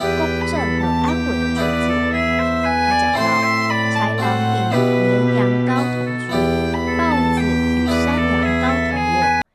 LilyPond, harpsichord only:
<<
  \new Staff \with { instrumentName = "Harpsichord" } { \time 3/4 \key e \minor \tempo 4 = 115 <b e' g'>2. | <b e' gis'>2. | <c' e' a'>2 <c' fis' a'>4 | <b e' g'>2 <b dis' fis'>4 |
<b e' g'>2. | <b e' gis'>2. | }
  \new Staff \with { instrumentName = "Harpsichord" } { \clef bass \time 3/4 \key e \minor e,2.~ | e,2. | a,2. | b,2~ b,8 r8 |
e,2.~ | e,2. | }
>>